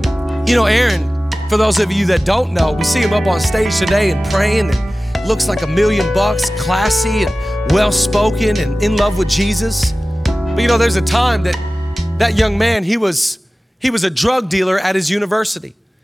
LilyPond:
<<
  \new Staff \with { instrumentName = "Grand piano" } { \time 6/8 \key a \mixolydian \tempo 4. = 47 << { r2. | r2. | e''8 cis''8 b'4 a'8 cis''8 | b'2 r4 |
r2. | } \\ { <cis' e' fis'>2. | <g a d' fis''>2. | <b cis' fis'>4. r4. | <g b cis' fis'>8 r2 r8 |
<fis cis' e'>8 r2 r8 | } >> }
  \new Staff \with { instrumentName = "Clean electric guitar" } { \time 6/8 \key a \mixolydian r2. | r16 <d' b'>16 <b g'>8 <a fis'>16 <g e'>4. r16 | r2. | r2. |
r2. | }
  \new Staff \with { instrumentName = "Fingered electric bass" } { \clef bass \time 6/8 \key a \mixolydian d,2 e,8 f,8 | e,4. d,4 bes,,8 | a,,2 b,,8 bes,,8 | a,,4. g,,4 dis,8 |
d,2 e,8 f,8 | }
  \new DrumStaff \with { instrumentName = "Drums" } \drummode { \time 6/8 <hh bd>8 hh8 hh8 <hh ss>8 hh8 <hh bd>8 | <hh bd>8 hh8 <hh bd>8 <hh ss>8 hh8 <hh bd>8 | <hh bd>8 hh8 hh8 <hh ss>8 hh8 <hh bd>8 | <hh bd>8 hh8 hh8 <hh ss>8 hh8 <hh bd>8 |
<hh bd>8 hh8 hh8 <hh ss>8 hh8 <hh bd>8 | }
>>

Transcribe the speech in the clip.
you know, Aaron, for those of you that don't know, we see him up on stage today and praying and looks like a million bucks, classy and well spoken and in love with Jesus. But you know, there's a time that that young man, he was, he was a drug dealer at his university.